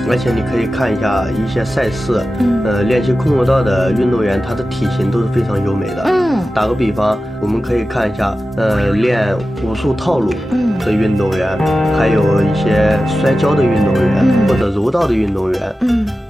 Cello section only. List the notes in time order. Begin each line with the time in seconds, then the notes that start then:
Already playing: G2 G3 C4 C5
10.17 G2
11.06 G3
12.67 C4
14.51 C5